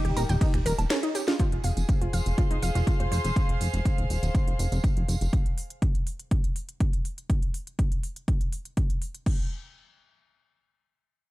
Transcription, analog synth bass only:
0.05 D#1
0.17 D#1
0.29 D#1
0.54 D#1
0.66 D#1
0.79 D#1
1.52 F1
1.64 F1
1.77 F1
2.02 F1
2.13 F1
2.26 F1
2.51 F1
2.63 F1
2.75 F1
3.00 F1
3.12 F1
3.24 F1
3.49 F1
3.61 F1
3.74 F1
3.98 D#1
4.10 D#1
4.23 D#1
4.47 F1
4.59 F1
4.72 F1
4.97 F1
5.08 F1
5.21 F1

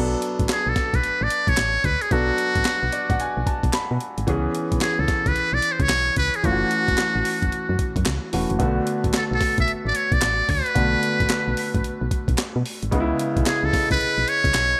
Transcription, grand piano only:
Already playing: F#3 B3 D4 A4
2.11 F#3 B3 D4 A4
2.93 D5
3.10 F#5
3.20 G#5
3.47 A5
3.74 B5
4.27 E3 B3 C#4 G#4
6.43 E3 A3 C#4 F4
6.52 F#4
8.33 E3 A3 C#4 F#4
8.59 D3 A3 B3 F#4
10.75 D3 A3 B3 F#4
12.91 C#3 G#3 B3 D#4
13.00 E4

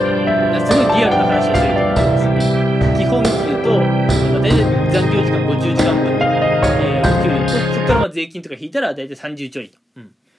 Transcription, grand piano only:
Already playing: G2 F3 B3 C5 D5
0.27 E5
0.69 D5
0.89 A5
1.06 F#5
1.11 G2 F3 B3 G5
1.32 E5
1.54 F5
1.76 D5
1.97 C3 E3 G3 E5
3.65 C3 E3 G3
4.49 G#2 D#3 C4
5.77 G#2 D#3 C4
6.21 F5
6.42 D#5
6.62 C#5
7.02 C#3 F3 G#3 C5
7.89 A#4

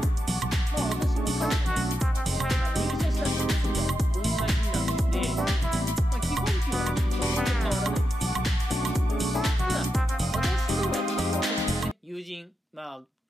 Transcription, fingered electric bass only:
0.28 B1
0.42 B1
0.77 B1
1.27 B1
1.76 B1
2.26 F1
2.40 F1
2.76 F1
3.25 F1
3.75 F1
4.24 A1
4.39 A1
4.74 A1
5.24 A1
5.73 A1
6.23 E1
6.37 E1
6.72 E1
7.22 E1
7.71 B1
8.21 B1
8.35 B1
8.71 B1
9.20 B1
9.70 B1
10.19 F1
10.34 F1
10.69 F1
11.19 F2
11.68 F1

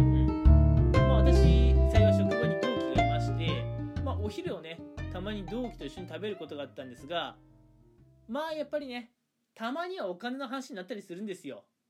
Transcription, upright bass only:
Already playing: C2
0.45 D2
0.77 C2
0.96 C2
1.96 G2
2.95 A#1
3.96 F2
4.97 F1
5.97 A#1
6.98 F1
7.98 C2
8.30 E2
8.48 D2
8.80 C2

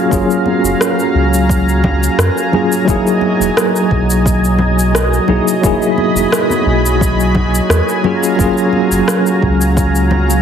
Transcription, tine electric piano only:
Already playing: F#3 A#3 C#4 F4 G#4
0.10 F#3 A#3 C#4 F4
0.14 G#4
2.52 F#3 A#3 C#4 F4 G#4
2.85 F#3 A#3 D#4
2.89 E4 G#4
5.27 F#3 A#3 D#4 E4 G#4
5.61 F#3 A#3 D#4 E4
5.66 G#4
8.04 F#3 A#3 C#4 F4 G#4
8.36 F#3 A#3 C#4 F4
8.41 G#4

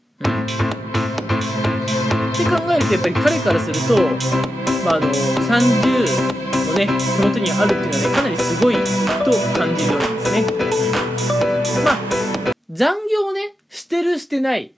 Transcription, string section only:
0.25 C3 A3 E4 C5
3.97 G3 C5
7.69 B2 B4
11.41 A4

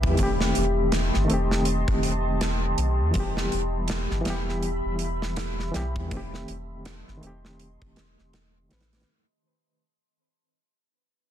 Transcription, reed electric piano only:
Already playing: E3 G3 B3 G4
0.15 D#3 A3
0.20 C4 G4
1.25 D#3 A3
1.31 C4 G4
3.11 E3 G3
3.16 B3 G4
4.21 E3 G3
4.27 B3 G4
5.72 E3 G3 B3
5.76 G4
6.08 D#3 A3
6.14 C4 G4
7.18 D#3 A3
7.24 C4 G4
8.69 D#3 A3 C4
8.73 B4

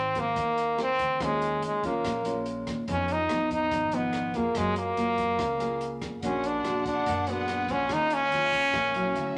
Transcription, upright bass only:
Already playing: G#1
0.36 D#2
0.99 D2
1.21 D#2
1.63 D#2
2.05 A#1
2.67 D#2
2.88 F2
3.31 F2
3.72 G#1
4.34 F2
4.55 F#2
4.97 F#2
5.39 C#2
6.02 F#2
6.23 A#1
6.65 A#1
7.06 F#2
7.69 A#1
7.90 D#2
8.33 D#2
8.74 A#1
9.16 D2

